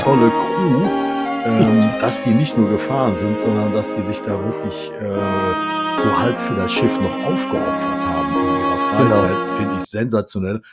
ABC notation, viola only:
X:1
M:3/4
L:1/16
Q:1/4=75
K:Ab
V:1 name="Viola"
D4 D4 C4 | A,8 G,3 z | E4 D C B,2 C4 | D12 |]